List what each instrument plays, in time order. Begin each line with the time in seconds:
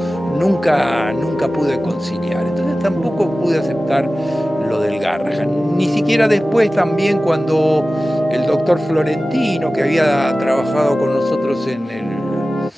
Already playing: tuba F2, trombone F3, euphonium G#3, french horn section C4, cornet G#4
0.14 cornet A#4
0.31 cornet C5
0.52 cornet G#4
0.70 tuba E2, euphonium G3, trombone G3, cornet A#4
1.84 tuba F2, trombone F3, euphonium G#3, cornet C5
2.97 tuba C2, trombone D#3, euphonium G3, french horn section C4, cornet D#4
3.57 cornet C#4
3.76 cornet C4
3.95 cornet C#4
4.13 cornet D#4
5.21 tuba B1, trombone D3, french horn section D4, cornet F4
6.34 tuba C2, trombone D#3, french horn section C4, cornet G4
7.52 euphonium G#3, cornet D#5
8.66 cornet F5
9.72 tuba C2, trombone G3, euphonium A#3, french horn section C4, cornet E5
10.86 cornet C5
11.98 tuba C#2, trombone F3, euphonium G#3, cornet F4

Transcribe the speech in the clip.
nunca, nunca pude conciliar. Entonces tampoco pude aceptar lo del Garrahan. Ni siquiera después también cuando el doctor Florentino, que había trabajado con nosotros en el,